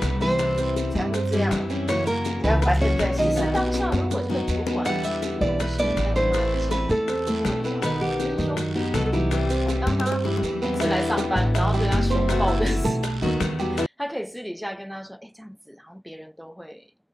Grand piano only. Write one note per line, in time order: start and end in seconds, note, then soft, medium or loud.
0.00 0.14 B3 medium
0.00 0.14 B4 medium
0.21 0.51 E3 medium
0.21 0.52 E4 medium
0.58 0.89 C4 medium
0.58 0.89 C5 medium
0.95 1.11 G3 medium
0.95 1.11 G4 medium
1.14 1.29 C4 medium
1.14 1.29 C5 medium
1.33 1.63 G3 medium
1.33 1.64 G4 medium
1.70 1.85 C#4 medium
1.70 1.85 C#5 medium
1.88 2.04 E3 medium
1.88 2.04 E4 medium
2.06 2.37 A#3 medium
2.06 2.37 A#4 medium
2.44 2.75 E3 medium
2.44 2.75 E4 medium
2.81 3.12 C#4 medium
2.81 3.12 C#5 medium
3.18 3.49 D#3 medium
3.18 3.49 D#4 medium
3.56 3.86 B3 medium
3.56 3.86 B4 medium
3.93 4.08 F#3 medium
3.93 4.08 F#4 medium
4.11 4.27 B3 medium
4.11 4.27 B4 medium
4.30 4.61 F#3 medium
4.30 4.61 F#4 medium
4.67 4.82 B3 medium
4.67 4.83 B4 medium
4.86 5.01 E3 medium
4.86 5.01 E4 medium
5.05 5.35 G3 medium
5.05 5.35 G4 medium
5.42 5.72 E3 medium
5.42 5.72 E4 medium
5.79 6.09 B3 medium
5.79 6.09 B4 medium
6.16 6.47 E3 medium
6.16 6.47 E4 medium
6.53 6.84 C4 medium
6.53 6.84 C5 medium
6.90 7.05 A3 medium
6.90 7.06 A4 medium
7.09 7.24 C4 medium
7.09 7.24 C5 medium
7.27 7.58 A3 medium
7.27 7.58 A4 medium
7.65 7.80 B3 medium
7.65 7.80 B4 medium
7.83 7.98 D#3 medium
7.83 7.98 D#4 medium
8.01 8.32 D#3 medium
8.01 8.32 F#5 medium
8.38 8.69 D#3 medium
8.38 8.69 D#4 medium
8.75 9.06 B3 medium
8.75 9.06 B4 medium
9.13 9.43 E3 medium
9.13 9.43 E4 medium
9.50 9.81 C4 medium
9.50 9.81 C5 medium
9.87 10.02 G3 medium
9.87 10.03 G4 medium
10.06 10.21 C4 medium
10.06 10.21 C5 medium
10.24 10.55 G3 medium
10.24 10.55 G4 medium
10.62 10.77 B3 medium
10.62 10.77 B4 medium
10.80 11.11 E3 medium
10.80 11.11 E4 medium
10.80 11.11 E5 medium
11.17 11.48 G3 medium
11.17 11.48 G4 medium
11.17 11.48 G5 medium
11.54 11.70 E3 medium
11.54 11.70 E4 medium
11.54 11.70 E5 medium
11.73 12.04 G3 medium
11.73 12.04 G4 medium
11.73 12.04 G5 medium
12.10 12.41 C4 medium
12.10 12.41 C5 medium
12.10 12.41 C6 medium
12.47 12.78 E4 medium
12.47 12.78 E5 medium
12.47 12.78 E6 medium
12.84 13.15 A3 medium
12.84 13.15 A4 medium
12.84 13.15 A5 medium
13.22 13.52 D#3 medium
13.22 13.52 D#4 medium
13.22 13.53 D#5 medium
13.59 13.74 G3 medium
13.59 13.74 G4 medium
13.59 13.75 G5 medium
13.78 13.86 E3 medium
13.78 13.86 E4 medium
13.78 13.86 E5 medium